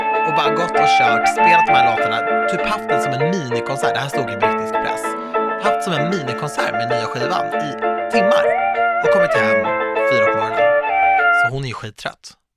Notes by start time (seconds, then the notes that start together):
Already playing: D3 A3 C#4 E4
0.00 E4 A4 A5
0.13 D3 E4 A4 E5 A5, shaker
0.44 A3 C#4 E4 A4 E5 A5
0.59 E4 A4 A5
0.74 D3 A4 D5 F5 G5, shaker
1.05 A3 D4 F4 A4 D5 F5
1.21 D5 F5 G5
1.35 A2 A4 D5 F5 A5, shaker
1.67 A3 D4 F4 A4 D5 F5 G5
1.82 D5 F5
1.96 D3 A4 D5 F5, shaker
2.27 A3 D4 F4 A4 D5 F5
2.42 D5 F5
2.58 A2 A4 D5 F5, shaker
2.89 A3 D4 F4 A4 D5 F5
3.03 D5 F5
3.20 A#2 A#4 D5 F5
3.51 A#3 D4 F4 A#4 D5 F5
3.67 D5 F5
3.82 F2 A#4 D5 F5
4.12 A#3 D4 F4 A#4 D5 F5
4.27 D5 F5
4.42 A2 E4 A4 C#5 E5 A5
4.73 A3 C#4 E4 A4 E5 A5
4.88 E4 A4 A5
5.03 E2 E4 A4 E5 A5
5.34 A3 C#4 E4 A4 E5 A5
5.38 E4
5.49 E4 A4 A5
5.65 D3 A4 D5 F5, shaker
5.96 A3 D4 F4 A4 D5 F5
6.11 D5 F5
6.27 A2 A4 D5 F5, shaker
6.57 A3 D4 F4 A4 D5 F5
6.74 D5 F5
6.90 D3 A4 D5 F5, shaker
7.20 A3 D4 F4 A4 D5 F5
7.35 D5 F5
7.51 A2 A4 D5 F5, shaker
7.82 A3 D4 F4 A4 D5 F5
7.98 D5 F5
8.13 A#2 A#4 D5 F5, shaker
8.43 A#4 D5 F5 G5
8.58 D5 F5
8.74 A#4 D5 F5, shaker
9.03 A#4 D5 F5
9.20 D5 F5
9.28 E5
9.34 A2 E4 A4 C#5 E5 A5, shaker
9.64 E4 A4 C5 E5 A5
9.80 E4 A4 A5
9.95 E4 A4 C#5 E5 A5, shaker
10.26 E4 A4 E5 A5
10.41 E4 A4 A5
10.50 F5
10.56 D3 A4 D5 F5, shaker
10.82 A5
10.87 A4 D5 F5 G5
11.02 D5 F5
11.17 A4 D5 F5, shaker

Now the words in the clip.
Och bara gått och kört, spelat de här låtarna, typ haft den som en minikonsert, det här stod i brittisk press, Mm. haft som en minikonsert med nya skivan i timmar och kommit hem fyra på morgonen. Så hon är ju skittrött.